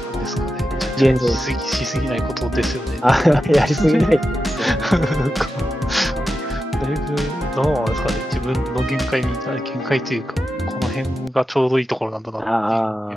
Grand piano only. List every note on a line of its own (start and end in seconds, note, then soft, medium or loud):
0.14 0.64 G#3 medium
0.14 0.64 C4 medium
0.14 0.64 F4 medium
0.14 0.64 G5 medium
0.71 1.21 G#3 medium
0.71 1.21 C4 medium
0.71 1.21 F4 medium
0.71 1.21 G4 medium
1.28 1.88 A#3 medium
1.28 1.88 C4 medium
1.28 1.88 D#4 medium
1.28 1.88 G4 medium
1.95 2.46 A#3 medium
1.95 2.46 C4 medium
1.95 2.46 D#4 medium
1.95 2.46 G4 medium
2.52 3.03 A#3 medium
2.52 3.03 C4 medium
2.52 3.03 D#4 medium
2.52 3.03 G4 loud
3.09 3.70 G#3 medium
3.09 3.70 C4 medium
3.09 3.70 F4 medium
3.09 3.70 G4 loud
3.77 4.28 G#3 medium
3.77 4.28 C4 medium
3.77 4.28 F4 medium
3.77 4.28 G4 medium
4.34 4.85 G#3 medium
4.34 4.85 C4 medium
4.34 4.85 F4 medium
4.34 4.85 G4 medium
4.91 5.52 A#3 medium
4.91 5.52 C4 medium
4.91 5.52 E4 medium
4.91 5.52 G4 medium
5.59 6.10 A#3 medium
5.59 6.10 C4 medium
5.59 6.10 E4 medium
5.59 6.10 G4 medium
6.16 6.67 A#3 medium
6.16 6.67 C4 medium
6.16 6.66 E4 medium
6.16 6.67 G4 medium
6.73 7.33 G#3 medium
6.73 7.33 C4 medium
6.73 7.33 F4 medium
6.73 7.33 G5 medium
7.41 7.91 G#3 medium
7.41 7.91 C4 medium
7.41 7.91 F4 medium
7.41 7.91 G#4 medium
7.98 8.48 G#3 medium
7.98 8.48 C4 medium
7.98 8.48 F4 medium
7.98 8.48 G4 medium
8.55 9.15 A#3 medium
8.55 9.15 C4 medium
8.55 9.15 D#4 medium
8.55 9.15 G4 medium
9.23 9.44 A#3 medium
9.23 9.46 C4 medium
9.23 9.44 D#4 medium
9.23 9.44 G4 medium
9.45 9.76 A#3 medium
9.45 9.76 C#4 medium
9.45 9.76 D#4 medium
9.45 9.76 G4 medium
9.80 10.30 A#3 medium
9.80 10.30 C#4 medium
9.80 10.30 D#4 medium
9.80 10.30 G4 loud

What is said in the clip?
なんですかね。チャレンジしすぎ、しすぎないことですよね。あ、やりすぎないですよね。だいぶ、どうなんですかね。自分の限界みたいな、限界というか、この辺がちょうどいいところなんだなってああ。